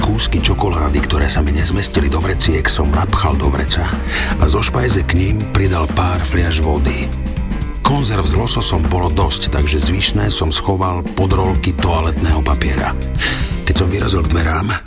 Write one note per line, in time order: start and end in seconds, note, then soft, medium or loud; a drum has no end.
0.00 0.18 G1 loud
0.00 7.33 G3 medium
0.00 3.40 D4 medium
0.00 3.40 F4 medium
0.00 3.40 A#4 medium
0.13 snare soft
0.24 1.41 G1 medium
0.24 ride medium
0.37 0.46 C3 medium
0.37 snare medium
0.47 0.61 C3 loud
0.47 kick loud
0.47 ride medium
0.73 0.83 D3 medium
0.73 ride medium
0.86 1.34 G2 medium
0.86 snare soft
0.97 snare loud
0.97 clap loud
0.97 ride medium
1.23 ride medium
1.35 kick loud
1.46 1.59 G2 loud
1.46 ride medium
1.60 1.69 D3 medium
1.60 kick medium
1.71 1.81 D3 medium
1.71 kick loud
1.71 open hi-hat medium
1.85 1.94 A#1 soft
1.96 2.14 A#1 medium
1.96 snare loud
1.96 clap loud
1.96 ride medium
2.10 snare soft
2.20 2.93 G1 medium
2.20 snare soft
2.20 ride medium
2.34 2.42 C3 medium
2.45 2.58 C3 loud
2.45 kick loud
2.45 ride medium
2.69 2.80 G2 medium
2.69 ride medium
2.83 2.94 F3 medium
2.83 snare soft
2.94 3.34 G2 loud
2.94 snare loud
2.94 clap loud
2.94 ride medium
3.08 3.13 G2 medium
3.08 snare medium
3.19 ride medium
3.32 3.40 C2 loud
3.32 3.42 G2 loud
3.32 snare soft
3.42 4.11 C2 loud
3.42 3.56 C3 loud
3.42 7.33 C4 medium
3.42 7.33 D#4 medium
3.42 5.38 A#4 medium
3.42 kick loud
3.42 ride medium
3.42 shaker soft
3.57 3.67 G3 medium
3.57 snare medium
3.57 shaker soft
3.68 3.79 F3 medium
3.68 kick loud
3.68 ride medium
3.68 shaker medium
3.82 shaker soft
3.92 snare loud
3.92 clap loud
3.92 ride medium
3.92 shaker soft
4.06 snare medium
4.06 shaker soft
4.17 5.35 C2 medium
4.17 ride medium
4.17 shaker medium
4.31 4.39 D#3 medium
4.31 snare medium
4.31 shaker soft
4.41 4.55 D#3 loud
4.41 kick loud
4.41 ride medium
4.41 shaker soft
4.55 shaker soft
4.66 4.77 F3 medium
4.66 ride medium
4.66 shaker medium
4.80 5.28 C3 medium
4.80 snare soft
4.80 shaker soft
4.91 snare loud
4.91 clap loud
4.91 ride loud
4.91 shaker soft
5.05 shaker soft
5.16 ride medium
5.16 shaker medium
5.29 kick medium
5.29 shaker soft
5.40 5.53 C3 loud
5.40 7.35 C5 medium
5.40 ride loud
5.40 shaker soft
5.53 5.63 G3 medium
5.53 kick medium
5.53 shaker soft
5.64 5.75 F3 medium
5.64 kick medium
5.64 open hi-hat medium
5.64 shaker medium
5.78 5.87 D#2 soft
5.78 shaker soft
5.89 6.07 D#2 loud
5.89 snare loud
5.89 clap loud
5.89 ride medium
5.89 shaker soft
6.03 snare medium
6.03 shaker soft
6.13 7.31 C2 medium
6.13 snare soft
6.13 ride medium
6.13 shaker medium
6.27 6.36 D#3 medium
6.27 shaker soft
6.38 6.51 D#3 loud
6.38 kick loud
6.38 ride medium
6.38 shaker soft
6.52 shaker soft
6.62 6.74 F3 medium
6.62 ride medium
6.62 shaker medium
6.77 7.25 C3 medium
6.77 snare soft
6.77 shaker soft
6.87 snare loud
6.87 clap loud
6.87 ride medium
6.87 shaker soft
7.01 snare medium
7.01 shaker soft
7.12 ride medium
7.12 shaker medium
7.25 snare soft
7.25 shaker soft
7.36 8.05 G1 loud
7.36 7.50 G2 loud
7.36 11.26 G3 medium
7.36 11.26 D4 medium
7.36 11.26 F4 medium
7.36 11.26 A#4 medium
7.36 kick loud
7.36 ride medium
7.36 shaker soft
7.50 7.60 D3 medium
7.50 snare medium
7.50 shaker soft
7.61 7.72 D3 medium
7.61 kick medium
7.61 ride medium
7.61 shaker medium
7.75 shaker soft
7.86 snare loud
7.86 clap loud
7.86 ride medium
7.86 shaker soft
7.99 snare soft
7.99 shaker soft
8.10 9.28 G1 medium
8.10 ride medium
8.10 shaker medium
8.24 8.33 C3 medium
8.24 snare medium
8.24 shaker soft
8.35 8.48 C3 loud
8.35 kick loud
8.35 ride medium
8.35 shaker soft
8.49 shaker soft
8.60 8.70 D3 medium
8.60 ride medium
8.60 shaker medium
8.73 9.21 G2 medium
8.73 snare soft
8.73 shaker soft
8.84 snare loud
8.84 clap loud
8.84 ride medium
8.84 shaker soft
8.98 shaker soft
9.09 ride medium
9.09 shaker medium
9.22 kick medium
9.22 shaker soft
9.33 9.46 G2 loud
9.33 ride medium
9.33 shaker soft
9.47 9.57 D3 medium
9.47 kick medium
9.47 shaker soft
9.58 9.69 D3 medium
9.58 kick loud
9.58 open hi-hat medium
9.58 shaker medium
9.72 9.80 A#1 soft
9.72 shaker soft
9.82 10.00 A#1 medium
9.82 snare loud
9.82 clap loud
9.82 ride medium
9.82 shaker soft
9.96 snare medium
9.96 shaker soft
10.07 10.32 G1 loud
10.07 snare soft
10.07 ride medium
10.07 shaker medium
10.21 10.29 C3 medium
10.21 shaker soft
11.05 snare medium
11.20 snare medium
11.30 11.99 C2 loud
11.30 11.43 C3 loud
11.30 14.46 G3 medium
11.30 14.46 C4 medium
11.30 14.46 D#4 medium
11.30 14.46 A#4 medium
11.30 kick loud
11.30 ride loud
11.30 shaker soft
11.44 11.54 G3 medium
11.44 snare medium
11.44 shaker soft
11.54 11.65 F3 medium
11.54 kick medium
11.54 ride medium
11.54 shaker medium
11.68 shaker soft
11.78 snare loud
11.78 clap loud
11.78 ride medium
11.78 shaker soft
11.93 snare soft
11.93 shaker soft
12.04 13.21 C2 loud
12.04 ride medium
12.04 shaker medium
12.16 12.26 D#3 medium
12.16 snare medium
12.16 shaker soft
12.28 12.41 D#3 loud
12.28 kick loud
12.28 ride medium
12.28 shaker soft
12.42 shaker soft
12.52 12.64 F3 medium
12.52 ride medium
12.52 shaker medium
12.66 13.14 C3 medium
12.66 snare soft
12.66 shaker soft
12.77 snare loud
12.77 clap loud
12.77 ride medium
12.77 shaker soft
12.92 shaker soft
13.01 ride medium
13.01 shaker medium
13.15 kick medium
13.15 shaker soft
13.27 13.40 C3 loud
13.27 ride loud
13.27 shaker soft
13.40 13.50 G3 medium
13.40 kick medium
13.40 shaker soft
13.51 13.62 F3 medium
13.51 kick medium
13.51 open hi-hat medium
13.51 shaker medium
13.65 13.74 D#2 soft
13.65 shaker soft
13.75 13.94 D#2 medium
13.75 snare loud
13.75 clap loud
13.75 ride loud
13.75 shaker soft
13.89 snare soft
13.89 shaker soft
14.00 14.46 C2 medium
14.00 snare soft
14.00 ride medium
14.00 shaker medium
14.14 14.23 D#3 medium
14.14 shaker soft
14.25 14.38 D#3 loud
14.25 kick loud
14.25 ride medium
14.25 shaker soft
14.39 shaker soft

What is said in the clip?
kúsky čokolády, ktoré sa mi nezmestili do vreciek, som napchal do vreca a zo špajze k ním pridal pár fliaž vody. Konzerv s lososom bolo dosť, takže zvyšné som schoval pod rolky toaletného papiera. Keď som vyrazil k dverám,